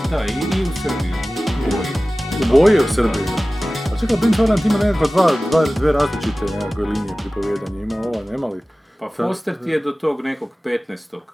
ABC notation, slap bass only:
X:1
M:4/4
L:1/16
Q:"Swing 16ths" 1/4=126
K:C#dor
V:1 name="Slap bass" clef=bass
z2 C,, C,, z2 C,,4 A,, z3 E,, C, | G,,, z G,,, G,,, C,, z G,,,3 z G,,, G,,, z2 C, C, | z2 C,, C,, F,, z C,,2 C, B,,, z4 z C,, | z2 G,,, G,,, C,, z G,,,3 z G,,, G,,, z2 C, C, |
z2 C,, C,, F,, z C,,4 A,, z3 E,, C, |]